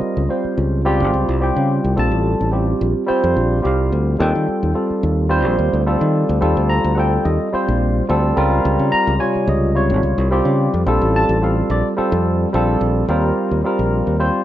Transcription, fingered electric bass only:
0.01 muted fingered electric bass stroke soft
0.17 0.27 C#2 medium
0.44 muted fingered electric bass stroke soft
0.58 1.02 C#2 medium
1.00 1.11 G#1 medium
1.14 1.25 C#2 medium
1.29 1.50 C2 medium
1.56 1.78 C#3 medium
1.84 1.95 C2 medium
1.97 2.09 A#1 medium
2.11 2.33 A1 medium
2.41 2.72 A1 medium
2.81 2.93 A#1 medium
3.10 muted fingered electric bass stroke soft
3.24 3.34 F2 medium
3.36 3.62 A#1 medium
3.65 3.90 C2 medium
3.92 4.17 D2 medium
4.20 4.32 D#2 loud
4.35 4.45 D#3 medium
4.48 muted fingered electric bass stroke soft
4.63 4.73 D#2 medium
4.90 muted fingered electric bass stroke soft
5.03 5.46 D#2 medium
5.46 5.56 A#1 medium
5.59 5.70 D#2 medium
5.73 5.95 D2 medium
6.01 6.23 D#3 medium
6.29 6.40 D2 medium
6.42 6.54 D#2 medium
6.57 6.79 D2 medium
6.84 7.17 D2 medium
7.25 7.37 D#2 medium
7.54 muted fingered electric bass stroke soft
7.68 8.00 A#1 medium
8.09 8.31 D2 medium
8.37 8.59 C#2 medium
8.65 8.76 C#2 loud
8.79 8.90 C#3 medium
8.93 muted fingered electric bass stroke soft
9.07 9.17 C#2 medium
9.35 muted fingered electric bass stroke soft
9.47 9.91 C#2 medium
9.90 10.00 G#1 medium
10.03 10.15 C#2 medium
10.18 10.40 C2 medium
10.45 10.67 C#3 medium
10.74 10.84 F2 medium
10.86 10.98 A#1 medium
11.01 11.23 A1 medium
11.29 11.61 A1 medium
11.70 11.81 A#1 medium
11.98 muted fingered electric bass stroke soft
12.12 12.44 F2 medium
12.54 12.76 A#1 medium
12.81 13.03 A#1 medium
13.09 13.30 D#2 medium
13.51 13.62 D#2 medium
13.79 14.01 A#1 medium
14.07 14.29 D#2 medium

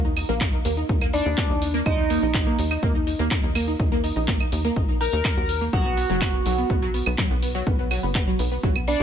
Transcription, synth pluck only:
0.05 0.14 D#4 medium
0.05 0.14 D#5 medium
0.17 0.26 D#4 medium
0.17 0.26 D#5 medium
0.29 0.38 A#3 loud
0.29 0.38 A#4 medium
0.41 0.50 D#4 medium
0.41 0.50 D#5 medium
0.53 0.62 D#4 medium
0.53 0.62 D#5 medium
0.65 0.74 A#3 loud
0.65 0.74 A#4 medium
0.77 0.86 D#4 medium
0.77 0.86 D#5 medium
0.89 0.98 D#4 medium
0.89 0.98 D#5 medium
1.01 1.10 A#3 loud
1.01 1.10 A#4 medium
1.13 1.23 D#4 medium
1.13 1.23 D#5 medium
1.26 1.35 D#4 medium
1.26 1.35 D#5 medium
1.38 1.47 A#3 loud
1.38 1.47 A#4 medium
1.50 1.59 D#4 medium
1.50 1.59 D#5 medium
1.62 1.71 D#4 medium
1.62 1.71 D#5 medium
1.74 1.83 A#3 loud
1.74 1.83 A#4 medium
1.86 1.95 D#4 medium
1.86 1.95 D#5 medium
1.98 2.07 D#4 medium
1.98 2.07 D#5 medium
2.10 2.19 A#3 loud
2.10 2.19 A#4 medium
2.22 2.31 D#4 medium
2.22 2.31 D#5 medium
2.34 2.44 D#4 medium
2.34 2.44 D#5 medium
2.47 2.56 A#3 loud
2.47 2.56 A#4 medium
2.58 2.68 D#4 medium
2.58 2.68 D#5 medium
2.71 2.80 D#4 medium
2.71 2.80 D#5 medium
2.83 2.92 A#3 loud
2.83 2.92 A#4 medium
2.95 3.04 D#4 medium
2.95 3.04 D#5 medium
3.07 3.16 D#4 medium
3.07 3.16 D#5 medium
3.19 3.28 A#3 loud
3.19 3.28 A#4 medium
3.31 3.40 D#4 medium
3.31 3.40 D#5 medium
3.43 3.52 D#4 medium
3.43 3.52 D#5 medium
3.55 3.65 A#3 loud
3.55 3.65 A#4 medium
3.68 3.77 D#4 medium
3.68 3.77 D#5 medium
3.80 3.89 D#4 medium
3.80 3.89 D#5 medium
3.92 4.01 A#3 loud
3.92 4.01 A#4 medium
4.04 4.13 D#4 medium
4.04 4.13 D#5 medium
4.16 4.25 D#4 medium
4.16 4.25 D#5 medium
4.28 4.37 A#3 loud
4.28 4.37 A#4 medium
4.40 4.49 D#4 medium
4.40 4.49 D#5 medium
4.52 4.61 D#4 medium
4.52 4.61 D#5 medium
4.65 4.73 A#3 loud
4.65 4.73 A#4 medium
4.76 4.86 D#4 medium
4.76 4.86 D#5 medium
4.89 4.98 D#4 medium
4.89 4.98 D#5 medium
5.01 5.06 D#4 medium
5.01 5.06 D#5 medium
5.13 5.18 D#4 medium
5.13 5.18 D#5 medium
5.25 5.34 D#4 medium
5.25 5.34 D#5 medium
5.37 5.42 F#4 medium
5.37 5.42 F#5 medium
5.49 5.58 A#4 medium
5.49 5.58 A#5 medium
5.61 5.73 A#3 medium
5.61 5.73 A#4 medium
5.73 5.82 F#3 loud
5.73 5.82 F#4 medium
5.85 5.94 B3 medium
5.85 5.94 B4 medium
5.97 6.07 B3 medium
5.97 6.07 B4 medium
6.10 6.19 F#3 loud
6.10 6.19 F#4 medium
6.22 6.31 B3 medium
6.22 6.31 B4 medium
6.34 6.43 B3 medium
6.34 6.43 B4 medium
6.46 6.55 F#3 loud
6.46 6.55 F#4 medium
6.58 6.67 B3 medium
6.58 6.67 B4 medium
6.70 6.79 B3 medium
6.70 6.79 B4 medium
6.82 6.91 F#3 loud
6.82 6.91 F#4 medium
6.94 7.03 B3 medium
6.94 7.03 B4 medium
7.06 7.15 B3 medium
7.06 7.15 B4 medium
7.18 7.28 F#3 loud
7.18 7.28 F#4 medium
7.31 7.40 B3 medium
7.31 7.40 B4 medium
7.43 7.52 B3 medium
7.43 7.52 B4 medium
7.55 7.64 F#3 loud
7.55 7.64 F#4 medium
7.67 7.76 B3 medium
7.67 7.76 B4 medium
7.79 7.88 B3 medium
7.79 7.88 B4 medium
7.91 8.00 F#3 loud
7.91 8.00 F#4 medium
8.03 8.12 B3 medium
8.03 8.12 B4 medium
8.15 8.24 B3 medium
8.15 8.24 B4 medium
8.27 8.36 F#3 loud
8.27 8.36 F#4 medium
8.39 8.48 B3 medium
8.39 8.48 B4 medium
8.52 8.60 B3 medium
8.52 8.60 B4 medium
8.63 8.73 F#3 loud
8.63 8.73 F#4 medium
8.76 8.85 B3 medium
8.76 8.85 B4 medium
8.88 8.97 B3 medium
8.88 8.97 B4 medium

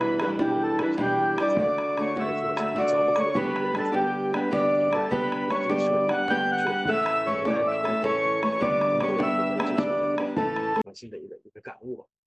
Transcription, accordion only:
0.00 0.19 B4 medium
0.22 0.31 B4 medium
0.41 0.63 G4 medium
0.63 0.82 A4 medium
0.83 0.91 B4 medium
1.02 1.42 G4 medium
1.41 1.58 D5 medium
1.60 2.00 D5 loud
2.02 2.20 C#5 medium
2.20 2.57 E5 medium
2.59 2.78 E5 medium
2.79 3.19 D5 medium
3.19 3.37 C#5 medium
3.37 3.77 B4 loud
3.78 3.94 A4 medium
3.96 4.32 G4 medium
4.34 4.53 B4 medium
4.54 4.94 D5 loud
4.93 5.10 A4 medium
5.11 5.52 B4 loud
5.51 5.68 C#5 medium
5.70 6.11 D5 medium
6.10 6.29 F#5 medium
6.30 6.51 G5 loud
6.52 6.90 F#5 medium
6.89 7.29 E5 loud
7.27 7.46 C#5 medium
7.47 7.68 D5 medium
7.67 8.02 E5 medium
8.05 8.41 C#5 loud
8.44 8.63 C#5 medium
8.62 8.99 D5 loud
9.03 9.20 C#5 medium
9.22 9.58 E5 loud
9.59 9.79 E5 medium
9.79 10.16 D5 medium
10.37 10.82 A4 medium

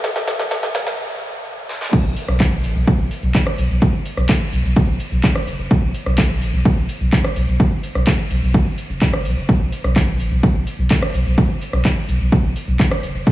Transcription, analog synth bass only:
0.16 0.24 F#1 medium
0.39 0.48 B1 medium
0.75 0.83 B1 loud
0.87 0.95 B1 medium
2.05 2.13 B1 medium
2.28 2.65 B1 medium
2.64 2.72 A1 medium
2.76 2.84 B1 medium
2.99 3.08 B1 medium
3.23 3.31 B1 medium
3.58 3.67 B1 loud
3.70 3.79 B1 medium
3.94 4.02 F#1 medium
4.17 4.26 B1 medium
4.53 4.61 B1 medium
4.65 4.73 B1 medium
4.88 4.97 B1 medium
5.12 5.20 B1 medium
5.47 5.56 F#1 loud
5.59 5.68 F#1 medium
5.83 5.91 B1 medium
6.06 6.43 B1 medium
6.42 6.50 A1 medium
6.54 6.62 B1 medium
6.77 6.86 B1 medium
7.01 7.09 B1 medium
7.36 7.45 B1 medium
7.48 7.57 B1 medium
7.72 7.80 F#1 medium
7.95 8.04 B1 medium
8.31 8.39 B1 medium
8.43 8.68 B1 medium
8.66 8.75 F#1 medium
8.90 9.27 F#1 medium
9.25 9.34 B1 medium
9.37 9.46 F#1 medium
9.61 9.69 B1 medium
9.84 10.21 B1 medium
10.20 10.28 A1 medium
10.32 10.40 B1 medium
10.55 10.64 B1 medium
10.79 10.87 B1 medium
11.14 11.23 B1 medium
11.26 11.35 B1 medium
11.50 11.58 F#1 medium
11.73 11.82 B1 medium
12.09 12.17 B1 medium
12.21 12.29 B1 medium
12.44 12.53 B1 medium
12.68 12.76 B1 medium
13.03 13.12 F#1 loud
13.15 13.24 F#1 medium

